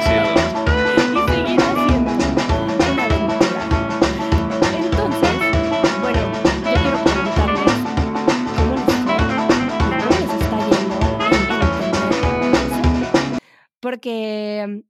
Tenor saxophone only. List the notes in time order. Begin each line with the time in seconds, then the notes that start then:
Already playing: E4
0.66 B4
1.15 D5
1.27 B4
1.45 E4
1.57 C#4
1.75 D4
2.80 F#4
2.97 A4
3.10 E4
3.28 E4
3.41 C#4
3.72 C#4
5.23 F#4
5.41 A4
5.54 E4
5.72 E4
5.84 C#4
6.14 A3
6.65 E4
6.76 F#4
6.85 C#4
6.95 E4
7.05 F#4
7.15 C#4
7.26 E4
7.37 F#4
7.47 D4
7.57 D4
9.09 E4
9.19 F#4
9.29 C4
9.39 E4
9.50 F#4
9.59 C4
9.70 E4
9.80 F#4
9.91 C4
10.01 A3
11.20 A4
11.50 F#4
11.61 C#4
11.80 E4
11.93 C#4
12.10 B3